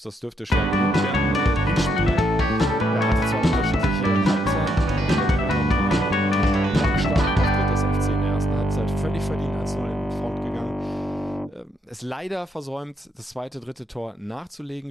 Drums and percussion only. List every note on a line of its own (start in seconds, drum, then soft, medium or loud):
0.52 kick medium
0.52 ride medium
0.73 ride medium
0.94 snare loud
0.94 ride medium
1.15 ride medium
1.35 ride medium
1.46 kick medium
1.55 ride medium
1.76 snare medium
1.76 ride medium
1.88 snare soft
1.98 ride medium
2.08 kick medium
2.18 kick medium
2.18 ride medium
2.39 kick medium
2.39 ride medium
2.59 snare loud
2.59 ride medium
2.80 ride medium
3.02 ride medium
3.12 kick medium
3.22 ride medium
3.43 snare loud
3.43 ride medium
3.53 kick medium
3.64 ride soft
3.74 kick medium
3.84 kick medium
3.84 ride medium
4.05 ride medium
4.26 snare loud
4.26 ride medium
4.47 snare soft
4.47 ride medium
4.67 ride medium
4.77 kick medium
4.77 snare soft
4.89 ride medium
5.09 snare loud
5.09 ride medium
5.20 snare soft
5.29 kick loud
5.29 ride medium
5.51 ride medium
5.71 kick medium
5.71 ride medium
5.91 snare medium
5.91 ride medium
6.12 ride medium
6.33 ride medium
6.43 kick medium
6.43 snare soft
6.54 ride medium
6.74 snare loud
6.74 ride medium
6.84 kick medium
6.96 snare medium
7.05 floor tom medium
7.16 kick medium
7.16 snare medium
7.37 kick medium
7.37 crash medium